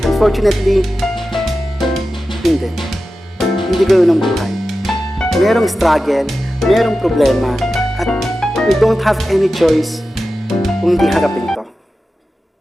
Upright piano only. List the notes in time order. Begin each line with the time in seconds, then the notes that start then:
0.03 A#3 D4 E4 G4
1.02 F5
1.34 E5
1.81 C4 E4 F4 C5
3.40 C4 E4 F4 A4
4.21 C4 D#4 G4 A4
4.89 A5
5.21 F#5
5.33 C4 D4 F#4 C5
6.61 A#3 C4 F4 A4 E5
6.81 F5
7.10 A#3 C4 F4 A4
7.24 C#5
7.28 D5
7.61 F5
7.75 F#5
8.06 A#3 C4 D#4 F#4 F5
8.25 F#5
8.42 G#5
8.55 A#3 C4 D#4 F4 D#5
8.74 D5
10.50 G3 C4 D4 F4
10.68 F5
10.98 G3 C4 D4 F4 G5
11.16 A5
11.48 G5